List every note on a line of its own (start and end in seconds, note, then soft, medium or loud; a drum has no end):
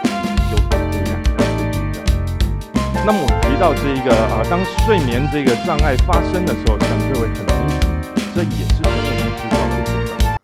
0.00 0.74 A#3 medium
0.00 0.74 F4 medium
0.00 0.54 F4 medium
0.00 0.72 G4 medium
0.00 0.73 D5 medium
0.00 0.54 F5 medium
0.00 high conga medium
0.05 snare loud
0.23 snare soft
0.23 closed hi-hat soft
0.23 high conga medium
0.37 0.67 F#1 medium
0.37 kick medium
0.37 open hi-hat medium
0.57 kick medium
0.57 closed hi-hat soft
0.71 1.18 F1 loud
0.71 1.25 A3 medium
0.71 1.26 D#4 medium
0.71 1.26 G4 medium
0.71 1.26 D5 medium
0.71 kick medium
0.71 closed hi-hat medium
0.92 closed hi-hat medium
1.06 closed hi-hat medium
1.06 muted conga medium
1.24 muted fingered electric bass stroke soft
1.24 kick medium
1.24 closed hi-hat soft
1.38 1.69 A1 medium
1.38 2.41 A3 medium
1.38 2.42 D#4 medium
1.38 2.42 G4 medium
1.38 2.43 D5 medium
1.38 snare loud
1.38 high conga medium
1.58 closed hi-hat soft
1.73 1.91 G1 medium
1.73 closed hi-hat medium
1.73 low conga soft
1.94 closed hi-hat soft
2.06 2.37 F1 medium
2.06 kick medium
2.06 closed hi-hat medium
2.06 muted conga soft
2.27 closed hi-hat soft
2.40 2.58 G1 medium
2.40 kick medium
2.40 closed hi-hat medium
2.40 muted conga soft
2.61 closed hi-hat soft
2.74 3.04 C2 medium
2.74 2.94 D#5 soft
2.74 2.94 C6 medium
2.74 snare loud
2.74 high conga medium
2.94 3.09 C5 medium
2.94 3.08 A5 medium
2.94 snare soft
2.94 closed hi-hat soft
2.94 high conga medium
3.09 3.28 G5 medium
3.09 open hi-hat medium
3.28 3.41 G#1 medium
3.28 3.61 A4 medium
3.28 3.61 F5 medium
3.28 kick medium
3.42 3.89 G1 medium
3.42 3.96 A#3 medium
3.42 3.93 F4 medium
3.42 3.97 F4 medium
3.42 3.97 G4 medium
3.42 3.97 D5 medium
3.42 3.93 F5 loud
3.42 kick medium
3.42 closed hi-hat medium
3.42 muted conga soft
3.63 closed hi-hat medium
3.77 closed hi-hat medium
3.77 muted conga soft
3.96 4.08 G4 medium
3.96 4.07 G5 medium
3.96 muted fingered electric bass stroke soft
3.96 closed hi-hat soft
4.09 4.45 C2 medium
4.09 5.12 A#3 medium
4.09 5.13 F4 medium
4.09 5.13 G4 medium
4.09 4.38 A4 medium
4.09 5.14 D5 medium
4.09 4.37 A5 medium
4.09 snare loud
4.09 high conga medium
4.29 closed hi-hat soft
4.44 4.61 A#1 medium
4.44 4.71 A#4 medium
4.44 4.71 A#5 medium
4.44 closed hi-hat medium
4.64 closed hi-hat soft
4.77 5.07 A1 medium
4.77 5.05 A4 medium
4.77 5.05 A5 loud
4.77 kick medium
4.77 closed hi-hat medium
4.77 muted conga soft
4.98 snare soft
4.98 closed hi-hat soft
5.11 5.29 G1 medium
5.11 5.39 G4 medium
5.11 5.39 G5 medium
5.11 closed hi-hat medium
5.11 muted conga soft
5.32 closed hi-hat soft
5.45 5.96 F4 medium
5.45 5.96 F5 loud
5.45 snare loud
5.45 high conga medium
5.64 closed hi-hat soft
5.64 high conga medium
5.79 6.13 F#1 medium
5.79 kick medium
5.79 open hi-hat medium
5.98 kick medium
5.98 closed hi-hat soft
6.12 6.59 F1 medium
6.12 6.67 A3 medium
6.12 6.67 D#4 medium
6.12 6.67 G4 medium
6.12 6.68 D5 medium
6.12 kick medium
6.12 closed hi-hat medium
6.34 closed hi-hat medium
6.47 closed hi-hat medium
6.47 muted conga medium
6.66 muted fingered electric bass stroke soft
6.66 kick medium
6.66 closed hi-hat soft
6.80 7.10 A1 medium
6.80 7.48 A3 medium
6.80 7.47 D#4 medium
6.80 7.49 G4 medium
6.80 7.48 D5 medium
6.80 snare loud
6.80 high conga medium
7.00 closed hi-hat soft
7.15 7.32 G1 medium
7.15 closed hi-hat medium
7.15 low conga medium
7.35 closed hi-hat soft
7.48 7.78 D2 medium
7.48 8.58 C4 medium
7.48 8.58 D#4 medium
7.48 8.58 F#4 medium
7.48 8.59 D5 medium
7.48 kick medium
7.48 closed hi-hat loud
7.48 muted conga soft
7.68 snare soft
7.68 closed hi-hat soft
7.82 7.99 D#2 medium
7.82 kick medium
7.82 closed hi-hat medium
7.82 muted conga soft
8.03 closed hi-hat soft
8.16 snare loud
8.16 high conga medium
8.35 8.49 A2 medium
8.35 snare soft
8.35 closed hi-hat soft
8.35 high conga medium
8.51 8.68 A1 medium
8.51 open hi-hat medium
8.69 8.82 G#1 medium
8.69 kick medium
8.69 closed hi-hat soft
8.83 9.30 G1 medium
8.83 8.91 A3 medium
8.83 9.38 F4 medium
8.83 9.35 F4 loud
8.83 9.38 G4 medium
8.83 9.39 D5 medium
8.83 9.35 F5 loud
8.83 kick medium
8.83 crash medium
8.83 muted conga soft
8.90 9.41 A#3 medium
9.05 closed hi-hat medium
9.18 closed hi-hat medium
9.18 muted conga medium
9.37 9.49 G4 medium
9.37 9.49 G5 medium
9.37 muted fingered electric bass stroke soft
9.37 closed hi-hat soft
9.51 9.81 C2 medium
9.51 9.59 A3 medium
9.51 10.37 F4 medium
9.51 10.37 G4 medium
9.51 9.79 A4 medium
9.51 10.37 D5 medium
9.51 9.79 A5 medium
9.51 snare loud
9.51 high conga medium
9.57 10.37 A#3 medium
9.71 closed hi-hat soft
9.85 10.03 A#1 medium
9.85 10.12 A#4 medium
9.85 10.12 A#5 medium
9.85 closed hi-hat medium
10.06 closed hi-hat soft
10.19 10.37 A1 medium
10.19 10.37 A4 medium
10.19 10.37 A5 loud
10.19 kick medium
10.19 closed hi-hat loud
10.19 muted conga soft